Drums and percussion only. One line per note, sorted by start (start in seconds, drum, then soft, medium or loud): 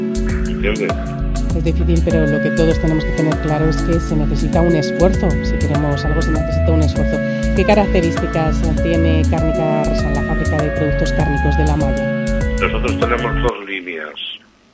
0.15 closed hi-hat soft
0.15 shaker medium
0.29 kick loud
0.29 closed hi-hat medium
0.29 shaker medium
0.45 closed hi-hat soft
0.45 shaker soft
0.76 closed hi-hat soft
0.76 shaker medium
0.89 kick loud
0.89 snare medium
0.89 closed hi-hat medium
0.89 shaker medium
1.06 shaker soft
1.36 closed hi-hat soft
1.36 shaker medium
1.50 kick loud
1.50 closed hi-hat medium
1.50 shaker medium
1.66 shaker soft
1.96 closed hi-hat soft
1.96 shaker medium
2.10 kick loud
2.10 closed hi-hat medium
2.10 shaker medium
2.27 shaker soft
2.57 closed hi-hat soft
2.57 shaker medium
2.71 kick loud
2.71 closed hi-hat medium
2.71 shaker medium
2.88 closed hi-hat soft
2.88 shaker soft
3.18 closed hi-hat soft
3.18 shaker medium
3.32 kick loud
3.32 snare medium
3.32 closed hi-hat medium
3.32 shaker medium
3.48 closed hi-hat soft
3.48 shaker soft
3.79 closed hi-hat soft
3.79 shaker medium
3.92 kick loud
3.92 closed hi-hat medium
3.92 shaker medium
4.09 closed hi-hat soft
4.09 shaker soft
4.39 closed hi-hat soft
4.39 shaker medium
4.53 kick loud
4.53 closed hi-hat medium
4.53 shaker medium
4.70 shaker soft
5.00 closed hi-hat soft
5.00 shaker medium
5.14 kick loud
5.14 closed hi-hat medium
5.14 shaker medium
5.30 closed hi-hat soft
5.30 udu medium
5.30 shaker soft
5.60 closed hi-hat soft
5.60 udu medium
5.60 shaker medium
5.74 kick loud
5.74 snare medium
5.74 closed hi-hat medium
5.74 shaker medium
5.91 udu medium
5.91 shaker soft
6.22 closed hi-hat soft
6.22 shaker medium
6.35 kick loud
6.35 closed hi-hat medium
6.35 shaker medium
6.52 shaker soft
6.82 closed hi-hat soft
6.82 shaker medium
6.96 kick loud
6.96 closed hi-hat medium
6.96 shaker soft
7.13 shaker soft
7.43 closed hi-hat soft
7.43 shaker medium
7.56 kick loud
7.56 closed hi-hat medium
7.56 shaker medium
7.73 closed hi-hat soft
7.73 shaker soft
8.03 closed hi-hat soft
8.03 udu medium
8.03 shaker medium
8.17 kick loud
8.17 snare medium
8.17 closed hi-hat medium
8.17 shaker medium
8.33 closed hi-hat soft
8.33 shaker soft
8.64 closed hi-hat soft
8.64 udu medium
8.64 shaker medium
8.77 kick loud
8.77 closed hi-hat medium
8.77 shaker soft
8.94 closed hi-hat soft
8.94 shaker soft
9.24 closed hi-hat soft
9.24 shaker medium
9.38 kick loud
9.38 closed hi-hat medium
9.38 shaker medium
9.54 shaker soft
9.84 closed hi-hat soft
9.84 shaker medium
9.98 kick loud
9.98 closed hi-hat medium
9.98 shaker medium
10.15 closed hi-hat soft
10.15 udu medium
10.15 shaker soft
10.45 closed hi-hat soft
10.45 udu medium
10.45 shaker medium
10.59 kick loud
10.59 snare medium
10.59 closed hi-hat medium
10.59 shaker medium
10.75 udu medium
10.75 shaker soft
11.06 closed hi-hat soft
11.06 shaker medium
11.20 kick loud
11.20 closed hi-hat medium
11.20 shaker soft
11.37 shaker soft
11.67 closed hi-hat soft
11.67 shaker medium
11.80 kick loud
11.80 closed hi-hat medium
11.80 shaker medium
11.97 closed hi-hat soft
11.97 shaker soft
12.27 closed hi-hat soft
12.27 shaker medium
12.41 kick loud
12.41 closed hi-hat medium
12.41 shaker medium
12.57 closed hi-hat soft
12.57 udu medium
12.57 shaker soft
12.88 closed hi-hat soft
12.88 udu medium
12.88 shaker medium
13.01 kick loud
13.01 snare medium
13.01 closed hi-hat medium
13.01 shaker medium
13.18 closed hi-hat soft
13.18 shaker soft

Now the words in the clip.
¿Entiendes? Es difícil, pero lo que todos tenemos que tener claro es que se necesita un esfuerzo. Si queremos algo, se necesita un esfuerzo. ¿Qué características tiene Cárnica Resan, la fábrica de productos cárnicos de La Maya? Nosotros tenemos dos líneas